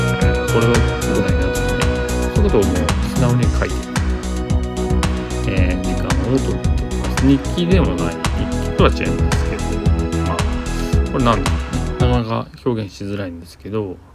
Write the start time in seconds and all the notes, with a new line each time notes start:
Already playing: B1 B2 F#3 B3 D#4 F#4 A#4 D#5 F#5 D#6
0.08 closed hi-hat, cabasa
0.21 B1 B4, kick, closed hi-hat, cabasa
0.35 closed hi-hat
0.48 B1 B2 F#3 B3 D#4 F#4 A#4, open hi-hat, cabasa
0.61 B1, closed hi-hat, cabasa
0.75 B1, kick, clap, closed hi-hat, cabasa
0.88 closed hi-hat
1.02 B1 B2 F#3 B3 D#4 F#4 B4, open hi-hat, cabasa
1.15 closed hi-hat, cabasa
1.28 F#1 G#5, kick, closed hi-hat, cabasa
1.42 closed hi-hat
1.55 F#1 B2 F#3 B3 D#4 F#4, open hi-hat, cabasa
1.69 closed hi-hat, cabasa
1.82 B1, kick, clap, closed hi-hat, cabasa
1.95 closed hi-hat
2.09 B1 B2 F#3 B3 D#4 F#4, open hi-hat, cabasa
2.22 closed hi-hat, cabasa
2.36 F#1, kick, closed hi-hat, cabasa
2.49 closed hi-hat
2.62 D#2 B2 F#3 B3 D#4 F#4, open hi-hat, cabasa
2.76 D#2, clap, closed hi-hat, cabasa
2.89 B1, kick, clap, closed hi-hat, high tom, cabasa
3.03 closed hi-hat, high tom
3.16 B1 B2 F#3 B3 D#4 F#4, open hi-hat, mid tom, cabasa
3.29 closed hi-hat, mid tom, cabasa
3.43 B1 B3 D#5 F#5 D#6, kick, closed hi-hat, crash
3.56 closed hi-hat
3.69 B1 B2 F#3 B3 D#4 F#4, open hi-hat
3.83 closed hi-hat
3.96 B1, kick, clap, closed hi-hat
4.10 closed hi-hat
4.23 B1 B2 F#3 B3 D#4 F#4, open hi-hat
4.37 closed hi-hat
4.50 B1, kick, closed hi-hat
4.63 closed hi-hat
4.77 B1 B2 F#3 B3 D#4 F#4, open hi-hat
4.90 B1, kick, closed hi-hat
5.04 B1, kick, clap, closed hi-hat
5.17 closed hi-hat
5.30 B1 B2 F#3 B3 D#4 F#4, open hi-hat
5.44 closed hi-hat
5.57 F#1 G#5, kick, closed hi-hat
5.70 closed hi-hat
5.84 F#1 B2 F#3 B3 D#4 F#4, open hi-hat
5.97 closed hi-hat
6.11 B1, kick, clap, closed hi-hat
6.24 closed hi-hat
6.37 B1 B2 F#3 B3 D#4 F#4, open hi-hat
6.51 closed hi-hat
6.64 F#1, kick, closed hi-hat
6.78 closed hi-hat
6.91 B1 B2 F#3 B3 D#4 F#4, open hi-hat
7.04 B1, clap, closed hi-hat
7.18 B1, kick, clap, closed hi-hat
7.31 closed hi-hat
7.45 B1 G#3 B3 E4 G#4, open hi-hat
7.58 closed hi-hat
7.71 E1 E5 E6, kick, closed hi-hat
7.85 closed hi-hat
7.98 E1 G#3 B3 E4 G#4, open hi-hat
8.12 closed hi-hat
8.25 E1, kick, clap, closed hi-hat
8.38 closed hi-hat
8.52 E1 G#3 B3 E4 G#4, open hi-hat
8.65 closed hi-hat
8.79 E1, kick, closed hi-hat
8.92 closed hi-hat
9.05 E1 G#3 B3 E4 G#4, open hi-hat
9.19 E1, kick, closed hi-hat
9.32 E1, kick, clap, closed hi-hat
9.46 closed hi-hat
9.59 E1 G#3 B3 E4 G#4, open hi-hat
9.72 closed hi-hat
9.86 E2, kick, closed hi-hat
9.99 closed hi-hat
10.12 E2 G#3 B3 E4 G#4, open hi-hat
10.26 closed hi-hat
10.39 E1, kick, clap, closed hi-hat
10.53 closed hi-hat
10.66 E1 G#3 B3 E4 G#4, open hi-hat
10.79 closed hi-hat
10.93 B1, kick, closed hi-hat
11.06 closed hi-hat
11.20 E1 G#3 B3 E4 G#4, open hi-hat
11.33 E1, clap, closed hi-hat
11.46 E2, kick, clap, closed hi-hat
11.60 closed hi-hat
11.73 E1 B2 F#3 B3 D#4 F#4, open hi-hat
11.87 closed hi-hat
12.00 B1 F#4 D#5 F#5 D#6, kick, closed hi-hat
12.13 closed hi-hat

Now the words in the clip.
えー、これは良くないなとかね。そういうことをもう素直に書いていく、えー、時間をとっています。日記でもない。日記とは違いますけどまあこれ何でしょうね。なかなか表現しづらいんですけど